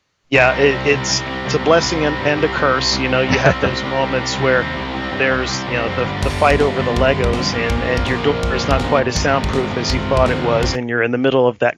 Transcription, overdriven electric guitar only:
0.35 0.53 C3 medium
0.35 0.53 G3 medium
0.35 0.54 C4 loud
0.53 0.71 C3 medium
0.53 0.71 G3 medium
0.53 0.72 C4 medium
0.71 0.89 C3 loud
0.71 0.90 G3 medium
0.71 0.91 C4 loud
0.90 1.07 C3 medium
0.90 1.08 G3 medium
0.90 1.08 C4 medium
1.08 1.26 C3 medium
1.08 1.26 G3 loud
1.08 1.27 C4 loud
1.26 1.45 C3 medium
1.26 1.45 G3 medium
1.26 1.46 C4 medium
1.45 1.63 C3 medium
1.45 1.65 G3 medium
1.45 1.65 C4 loud
1.64 1.82 C3 medium
1.64 1.83 G3 medium
1.64 1.83 C4 medium
1.82 2.01 C3 medium
1.82 2.01 G3 medium
1.82 2.02 C4 loud
2.01 2.18 C3 medium
2.01 2.19 G3 medium
2.01 2.19 C4 medium
2.19 2.36 C3 medium
2.19 2.37 G3 loud
2.19 2.38 C4 loud
2.37 2.55 C3 medium
2.37 2.55 G3 medium
2.37 2.56 C4 medium
2.56 2.72 C3 medium
2.56 2.74 G3 loud
2.56 2.74 C4 loud
2.73 2.91 C3 medium
2.73 2.92 G3 medium
2.73 2.92 C4 medium
2.91 3.10 C3 medium
2.91 3.10 G3 medium
2.91 3.11 C4 medium
3.10 3.28 C3 medium
3.10 3.28 G3 medium
3.10 3.28 C4 medium
3.28 3.46 C3 medium
3.28 3.47 G3 loud
3.28 3.48 C4 loud
3.47 3.64 C3 medium
3.47 3.65 G3 medium
3.47 3.66 C4 loud
3.65 3.82 C3 loud
3.65 3.83 G3 loud
3.65 3.83 C4 medium
3.83 4.00 C3 medium
3.83 4.02 G3 medium
3.83 4.02 C4 medium
4.01 4.19 C3 medium
4.01 4.20 G3 medium
4.01 4.20 C4 loud
4.20 4.37 C3 medium
4.20 4.39 G3 medium
4.20 4.38 C4 loud
4.38 4.55 C3 medium
4.38 4.56 G3 medium
4.38 4.56 C4 loud
4.56 4.74 C3 medium
4.56 4.75 G3 loud
4.56 4.75 C4 loud
4.75 4.92 C3 medium
4.75 4.93 G3 loud
4.75 4.94 C4 loud
4.94 5.10 C3 medium
4.94 5.11 G3 medium
4.94 5.11 C4 loud
5.11 5.29 C3 medium
5.11 5.30 G3 loud
5.11 5.30 C4 loud
5.30 5.47 C3 medium
5.30 5.48 G3 medium
5.30 5.48 C4 medium
5.48 5.66 C3 medium
5.48 5.67 G3 loud
5.48 5.67 C4 medium
5.67 5.84 C3 medium
5.67 5.85 G3 medium
5.67 5.85 C4 medium
5.85 6.03 C3 medium
5.85 6.02 G3 medium
5.85 6.03 C4 loud
6.03 6.19 G2 medium
6.03 6.21 D3 loud
6.03 6.21 G3 loud
6.20 6.76 G2 medium
6.20 6.77 D3 medium
6.20 6.76 G3 loud
6.77 7.31 G2 medium
6.77 7.32 D3 medium
6.77 7.31 G3 loud
7.32 7.50 G2 medium
7.32 7.51 D3 medium
7.32 7.51 G3 medium
7.51 8.03 A#2 loud
7.51 8.06 F3 medium
7.51 8.06 A#3 loud
8.05 8.59 A#2 medium
8.05 8.60 F3 medium
8.05 8.59 A#3 medium
8.61 8.98 A#2 medium
8.61 8.97 F3 medium
8.61 8.96 A#3 medium
9.15 9.70 F2 loud
9.15 9.70 C3 loud
9.15 9.69 F3 loud
9.70 10.25 F2 medium
9.70 10.26 C3 medium
9.70 10.25 F3 medium
10.26 10.62 F2 medium
10.26 10.61 C3 medium
10.26 10.63 F3 loud
10.62 10.75 C3 loud
10.62 10.75 G3 loud
10.62 10.75 C4 loud

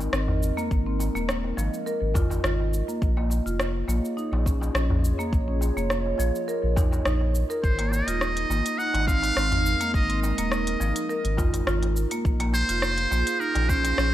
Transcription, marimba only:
0.13 0.28 C4 medium
0.57 0.65 A#3 loud
0.86 0.99 C4 medium
1.15 1.56 A#3 medium
1.57 1.85 F3 medium
1.86 2.14 A#4 medium
2.15 2.43 F4 medium
2.44 2.53 F4 medium
2.88 3.02 A#3 medium
3.17 3.30 A#3 medium
3.46 3.59 F4 medium
3.88 4.03 A#3 medium
4.17 4.45 D#4 medium
4.46 4.61 C#4 medium
4.75 4.90 C#4 medium
5.19 5.27 A#3 loud
5.48 5.61 C#4 medium
5.77 6.18 A#3 medium
6.19 6.47 F3 medium
6.48 6.62 A#4 medium
6.77 6.91 D#4 medium
7.06 7.20 D#4 medium
7.50 7.63 A#4 loud
7.79 7.91 A#3 medium
8.08 8.20 F4 medium
8.50 8.65 A#3 medium
8.79 9.06 D#4 medium
9.07 9.22 C4 medium
9.36 9.51 C4 medium
9.81 9.88 A#3 loud
10.09 10.22 C4 medium
10.38 10.79 A#3 medium
10.81 11.08 F3 medium
11.10 11.37 A#4 medium
11.38 11.66 F4 loud
11.67 11.76 F4 medium
12.11 12.25 A#3 medium
12.40 12.53 A#3 loud
12.69 12.82 F4 medium
13.11 13.26 A#3 medium
13.40 13.68 D#4 medium
13.69 13.84 C#4 medium
13.98 14.13 C#4 medium

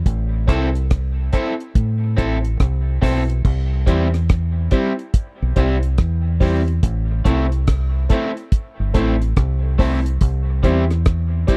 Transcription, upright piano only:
0.47 0.68 C4 medium
0.47 0.68 E4 medium
0.47 0.69 A4 medium
0.47 0.69 C5 medium
1.32 1.53 C4 medium
1.32 1.53 E4 medium
1.32 1.53 A4 medium
1.32 1.54 C5 medium
2.17 2.38 C4 medium
2.17 2.38 E4 medium
2.17 2.38 A4 medium
2.17 2.38 C5 loud
3.02 3.22 C4 medium
3.02 3.23 E4 medium
3.02 3.23 A4 medium
3.02 3.23 C5 loud
3.86 4.07 C4 medium
3.86 4.07 E4 medium
3.86 4.08 G4 medium
3.86 4.08 C5 loud
4.71 4.92 C4 medium
4.71 4.92 E4 medium
4.71 4.92 G4 medium
4.71 4.92 C5 loud
5.56 5.76 C4 medium
5.56 5.77 E4 medium
5.56 5.77 G4 medium
5.56 5.77 C5 loud
6.40 6.61 C4 loud
6.40 6.61 E4 medium
6.40 6.61 G4 medium
6.40 6.61 C5 loud
7.25 7.46 C4 medium
7.25 7.46 E4 medium
7.25 7.46 A4 medium
7.25 7.46 C5 medium
8.09 8.30 C4 medium
8.09 8.30 E4 medium
8.09 8.30 A4 medium
8.09 8.31 C5 loud
8.94 9.14 C4 medium
8.94 9.15 E4 medium
8.94 9.15 A4 medium
8.94 9.15 C5 loud
9.63 9.70 A4 soft
9.63 9.70 C5 soft
9.79 9.99 C4 medium
9.79 10.00 E4 loud
9.79 10.00 A4 medium
9.79 10.00 C5 loud
10.63 10.84 C4 medium
10.63 10.84 E4 medium
10.63 10.84 G4 medium
10.63 10.85 C5 medium
11.47 11.56 C4 medium
11.47 11.56 E4 medium
11.47 11.56 G4 medium
11.47 11.56 C5 loud

